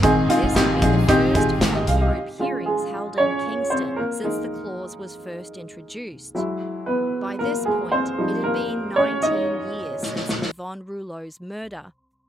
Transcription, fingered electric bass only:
\new Staff \with { instrumentName = "Fingered electric bass" } { \clef bass \time 4/4 \key aes \major \tempo 4 = 114 aes,,8 r16 aes,,16 aes,,8 bes,,8 aes,,8 aes,,8 aes,,8 c,8 | r1 | r1 | r1 |
r1 | }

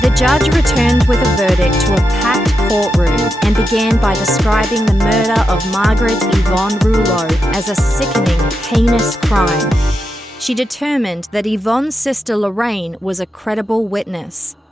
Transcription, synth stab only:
\new Staff \with { instrumentName = "Synth stab" } { \time 4/4 \key g \minor \tempo 4 = 124 <c d' g' bes' c'' f''>8. <c d' g' bes' c'' f''>16 r16 <d d' g' bes' c'' f''>16 r8. <d d' f' a' c'' f''>16 <d d' f' a' c'' f''>16 r8 <d d' f' a' c'' g''>8. | <g d' f' g' bes' f''>8. <g d' f' g' bes' f''>16 r16 <g d' f' g' bes' f''>16 r8. <bes, d' f' a' bes' f''>8 r8 <c d' f' a' bes' g''>16 r8 | <c d' g' bes' c'' f''>8. <c d' g' bes' c'' f''>16 r16 <d d' g' bes' c'' f''>16 r8. <d d' f' a' c'' f''>8 r8 <d d' f' a' c'' g''>16 r8 | <g d' f' g' bes' f''>8. <g d' f' g' bes' f''>16 r16 <g d' f' g' bes' f''>16 r8. <bes, d' f' a' bes' f''>8 r8 <c d' f' a' bes' g''>16 r8 |
<c d' g' bes' c'' f''>8. <c d' g' bes' c'' f''>16 r16 <d d' g' bes' c'' f''>16 r8. <d d' f' a' c'' f''>16 <d d' f' a' c'' f''>16 r8 <d d' f' a' c'' g''>8. | <d' f' g' bes' f''>8 r2. r8 | }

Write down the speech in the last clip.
The judge returned with a verdict to a packed courtroom and began by describing the murder of Margaret Yvonne Rouleau as a sickening, heinous crime. She determined that Yvonne's sister Lorraine was a credible witness.